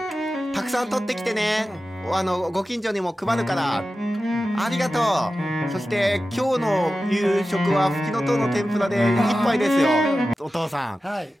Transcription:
0.00 0.11 F#4 medium
0.11 0.35 D#4 medium
0.34 0.60 C#4 medium
0.59 0.72 B3 medium
0.73 0.85 A#3 medium
0.84 1.10 G#3 medium
1.11 1.37 F#3 medium
1.38 1.43 F3 soft
1.53 1.66 G#3 medium
1.66 2.42 F#2 medium
1.66 2.46 F#3 medium
3.25 3.47 A#2 medium
3.49 3.73 C#3 medium
3.71 3.96 F#3 medium
3.96 4.20 G#3 medium
4.20 4.44 A#3 medium
4.44 4.68 G#3 medium
4.66 4.91 F3 medium
4.90 5.14 D#3 medium
5.15 5.39 F3 medium
5.38 5.62 D#3 medium
5.62 5.74 C#3 medium
5.74 5.86 B2 medium
5.85 6.09 A#2 medium
6.07 6.32 F#2 medium
6.31 6.39 A#2 medium
6.54 6.78 D#3 medium
6.77 7.01 F#3 medium
7.02 7.25 G#3 medium
7.23 7.47 F#3 medium
7.46 7.70 F3 loud
7.70 7.94 D3 medium
7.93 8.17 D#3 medium
8.15 8.40 C#3 medium
8.42 8.54 B2 loud
8.53 8.66 A#2 medium
8.65 8.78 G#3 medium
8.80 8.92 F#3 medium
8.91 9.15 A#2 loud
9.16 9.39 G#3 loud
9.40 9.50 A#3 medium
9.51 9.62 B3 medium
9.60 9.83 C#4 loud
9.83 10.06 D#4 loud
10.05 10.17 C#4 loud
10.18 10.28 B3 medium
10.28 10.34 A#2 loud

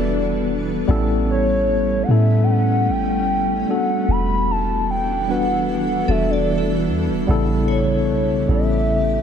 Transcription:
0.00 0.84 E1 medium
0.00 0.85 E3 medium
0.00 0.88 G3 medium
0.00 7.24 G3 medium
0.00 0.85 B3 medium
0.00 0.88 B3 medium
0.00 0.85 D4 medium
0.00 0.91 D4 medium
0.00 0.85 E4 medium
0.00 0.90 F#4 medium
0.00 0.90 A4 medium
0.00 0.86 B4 medium
0.00 1.24 B4 medium
0.00 0.49 D5 medium
0.88 2.04 A1 loud
0.88 1.74 G3 loud
0.88 3.65 A3 medium
0.88 1.75 B3 loud
0.88 3.65 C#4 medium
0.88 1.75 C#4 loud
0.88 1.76 E4 loud
0.88 1.76 A4 loud
1.30 2.04 C#5 medium
2.03 2.12 F#5 medium
2.08 2.90 A2 loud
2.08 3.23 G3 medium
2.08 3.24 B3 medium
2.08 3.24 C#4 medium
2.08 3.25 E4 medium
2.08 3.25 A4 medium
2.08 2.45 E5 medium
2.44 2.52 G5 medium
2.50 2.92 F#5 loud
2.88 3.64 G1 loud
2.88 3.69 G5 loud
3.68 7.25 E3 medium
3.68 4.96 G3 medium
3.68 7.25 B3 medium
3.68 4.96 B3 medium
3.68 7.25 D4 medium
3.68 4.97 D4 medium
3.68 7.25 E4 medium
3.68 4.97 F#4 medium
3.68 7.25 A4 medium
3.68 4.98 A4 medium
3.68 4.12 F#5 loud
4.08 6.04 E1 loud
4.08 4.52 B5 loud
4.51 4.90 A5 loud
4.91 5.32 G5 loud
5.28 5.86 G3 medium
5.28 5.86 B3 medium
5.28 5.86 D4 medium
5.28 5.87 F#4 medium
5.28 5.87 B4 medium
5.28 5.69 F#5 loud
5.71 6.12 F#5 loud
6.08 6.90 E1 loud
6.08 6.94 G3 medium
6.08 6.95 B3 medium
6.08 6.95 D4 medium
6.08 6.96 F#4 medium
6.08 7.64 A4 medium
6.08 6.96 A4 medium
6.08 6.32 E5 medium
6.30 6.89 D5 medium
6.30 7.87 D5 medium
6.58 8.09 E5 medium
6.88 7.10 E2 loud
7.08 7.27 E1 loud
7.27 8.10 A1 loud
7.27 9.22 C#3 medium
7.27 8.15 C#3 loud
7.27 8.14 G3 loud
7.27 9.22 A3 medium
7.27 8.15 B3 loud
7.27 8.15 E4 loud
7.27 9.22 G4 medium
7.27 8.16 A4 loud
7.68 9.22 C#5 medium
7.68 8.45 C#5 medium
8.08 8.46 B1 loud
8.48 9.22 A1 loud
8.48 9.22 G3 medium
8.48 9.22 B3 medium
8.48 9.22 C#4 medium
8.48 9.22 E4 medium
8.48 9.22 A4 medium
8.48 9.22 E5 loud

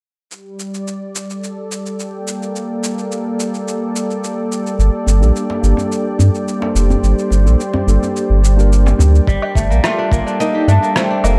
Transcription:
0.31 11.39 G3 medium
0.31 shaker soft
0.59 11.39 D5 medium
0.59 shaker medium
0.74 shaker soft
0.87 shaker soft
1.15 shaker medium
1.30 6.45 A4 medium
1.30 shaker soft
1.44 shaker soft
1.72 shaker medium
1.86 shaker soft
1.94 11.39 G5 medium
2.00 shaker soft
2.16 6.66 A#3 medium
2.28 shaker medium
2.42 shaker soft
2.56 shaker soft
2.84 shaker medium
2.99 shaker soft
3.12 shaker soft
3.40 shaker medium
3.54 shaker soft
3.68 shaker soft
3.96 shaker medium
4.11 shaker soft
4.24 shaker soft
4.52 shaker medium
4.66 shaker soft
4.79 4.90 G1 loud
4.79 shaker soft
5.06 5.23 G1 medium
5.06 djembe tone soft
5.06 shaker medium
5.21 5.31 A#1 medium
5.21 5.59 A#3 medium
5.21 5.60 D4 medium
5.21 5.60 G4 medium
5.21 5.61 A4 loud
5.21 shaker soft
5.36 shaker soft
5.50 djembe slap soft
5.61 5.74 G1 medium
5.61 6.57 A#3 medium
5.61 6.58 D4 medium
5.61 6.59 G4 medium
5.61 shaker medium
5.65 6.59 A4 medium
5.77 djembe tone medium
5.77 shaker soft
5.92 shaker soft
6.19 6.30 G2 medium
6.19 djembe bass medium
6.19 shaker medium
6.28 9.28 G4 medium
6.35 shaker soft
6.48 10.62 C5 medium
6.48 shaker soft
6.59 7.41 A#3 medium
6.59 7.42 D4 medium
6.59 7.43 G4 medium
6.59 djembe slap medium
6.63 7.43 A4 medium
6.75 6.96 F1 medium
6.75 shaker medium
6.90 djembe bass medium
6.90 shaker soft
7.03 7.14 G1 medium
7.03 shaker soft
7.19 shaker soft
7.31 7.47 G1 medium
7.31 djembe tone soft
7.31 shaker medium
7.45 7.56 A#1 medium
7.45 7.59 A#3 medium
7.45 7.60 D4 medium
7.45 7.60 G4 medium
7.45 7.60 A4 medium
7.45 djembe tone soft
7.45 shaker soft
7.60 shaker soft
7.74 djembe slap soft
7.74 djembe bass medium
7.87 7.98 G1 medium
7.87 8.40 A#3 medium
7.87 8.40 D4 medium
7.87 8.41 G4 medium
7.87 8.41 A4 medium
7.87 shaker medium
8.03 djembe tone medium
8.03 shaker soft
8.16 shaker soft
8.30 8.94 G1 medium
8.44 djembe slap soft
8.44 shaker medium
8.56 9.25 A#3 medium
8.56 9.26 D4 medium
8.56 9.26 G4 medium
8.56 shaker soft
8.60 9.27 A#4 loud
8.73 shaker soft
8.86 djembe slap medium
8.86 djembe tone medium
8.86 shaker soft
8.99 9.20 D2 loud
8.99 djembe slap soft
8.99 djembe bass medium
8.99 shaker medium
9.15 shaker soft
9.27 9.38 G1 loud
9.27 11.37 G3 loud
9.27 kick loud
9.27 shaker soft
9.42 10.54 G4 medium
9.42 low woodblock medium
9.55 9.72 G1 loud
9.55 9.76 A3 medium
9.55 11.39 A4 medium
9.55 kick medium
9.55 shaker medium
9.70 9.80 A#1 medium
9.70 9.90 A#3 medium
9.70 shaker soft
9.84 10.18 A3 medium
9.84 10.40 F4 medium
9.84 cross-stick medium
9.84 shaker soft
9.98 10.26 D4 medium
10.12 10.22 G1 medium
10.12 10.40 A#3 medium
10.12 kick medium
10.12 shaker medium
10.27 11.10 D4 medium
10.27 shaker soft
10.40 10.74 A#3 medium
10.40 10.68 D#4 medium
10.40 shaker soft
10.54 11.39 G4 medium
10.68 10.78 G2 loud
10.68 10.88 A3 medium
10.68 10.94 D4 medium
10.68 shaker medium
10.82 11.02 A#3 medium
10.82 shaker soft
10.96 11.30 A3 medium
10.96 11.39 C4 medium
10.96 cross-stick loud
10.96 shaker soft
11.10 11.39 D4 medium
11.24 11.39 F1 loud
11.24 11.39 A#3 medium
11.24 low woodblock medium
11.24 shaker medium

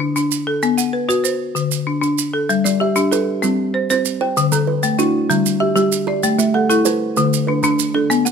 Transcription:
0.00 0.15 D4 medium
0.16 0.47 D4 medium
0.16 maracas soft
0.32 maracas medium
0.47 0.78 A4 medium
0.63 0.94 B3 medium
0.63 maracas medium
0.78 1.24 F#5 medium
0.78 maracas medium
0.93 1.08 B4 medium
1.09 1.40 F#4 medium
1.09 1.56 B4 medium
1.09 maracas soft
1.24 1.71 C5 medium
1.24 maracas medium
1.55 1.87 D3 medium
1.55 maracas soft
1.71 maracas medium
1.87 2.00 D4 medium
2.01 2.33 D4 medium
2.01 maracas soft
2.18 maracas medium
2.34 2.65 A4 medium
2.49 2.81 G3 medium
2.49 maracas medium
2.64 2.96 G3 medium
2.64 3.11 D5 medium
2.64 maracas medium
2.80 2.95 G4 medium
2.80 3.28 E5 medium
2.96 3.27 D4 medium
2.96 3.43 G4 medium
2.96 maracas medium
3.12 3.43 G4 medium
3.12 3.58 A4 medium
3.12 3.59 B4 medium
3.12 maracas medium
3.42 3.59 G3 medium
3.42 3.74 C4 medium
3.42 maracas medium
3.74 3.89 C5 medium
3.90 4.21 C4 medium
3.90 4.21 C5 medium
3.90 maracas soft
4.05 maracas medium
4.21 4.52 C5 medium
4.21 4.52 G5 medium
4.37 4.68 D3 medium
4.37 maracas medium
4.52 4.83 D3 medium
4.52 4.99 A4 medium
4.52 maracas medium
4.67 5.14 B4 medium
4.83 5.14 A3 medium
4.83 maracas medium
4.99 5.30 D4 medium
4.99 5.45 E4 medium
4.99 5.45 F#4 medium
4.99 maracas medium
5.30 5.45 D3 medium
5.30 5.61 G3 medium
5.30 maracas medium
5.46 maracas medium
5.60 5.74 G4 medium
5.60 6.07 E5 medium
5.76 6.07 G3 medium
5.76 6.07 G4 medium
5.76 maracas soft
5.92 maracas medium
6.07 6.39 G4 medium
6.07 6.39 D5 medium
6.23 6.55 A3 medium
6.23 maracas medium
6.38 6.70 A3 medium
6.38 6.85 E5 medium
6.38 maracas medium
6.54 6.68 A4 medium
6.54 7.01 F#5 medium
6.70 7.01 E4 medium
6.70 7.17 A4 medium
6.70 maracas medium
6.85 7.17 A4 medium
6.85 7.33 B4 medium
6.85 7.32 C5 medium
6.85 maracas medium
7.17 7.48 D3 medium
7.17 7.32 A3 medium
7.17 maracas medium
7.33 maracas medium
7.47 7.63 D4 medium
7.47 7.94 B4 medium
7.63 7.94 D3 medium
7.63 7.95 D4 medium
7.63 maracas medium
7.79 maracas medium
7.94 8.26 D4 medium
7.94 8.26 A4 medium
8.10 8.32 B3 medium
8.10 maracas medium
8.25 8.32 B3 medium
8.25 8.32 F#5 medium
8.25 maracas medium

